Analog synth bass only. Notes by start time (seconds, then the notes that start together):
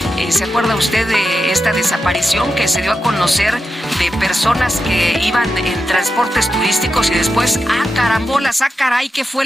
0.05 F#2
0.54 C#2
0.65 C#2
1.55 E2
2.03 F#2
2.15 C2
2.34 C#2
2.45 D2
2.94 D2
3.05 D2
3.65 D3
3.84 D3
4.13 D2
4.43 D2
4.55 G1
4.73 G#1
4.85 A1
5.34 A1
5.45 A1
6.35 B1
6.83 D2
6.95 G1
7.13 G#1
7.25 A1
7.74 A1
7.85 A1
8.45 A2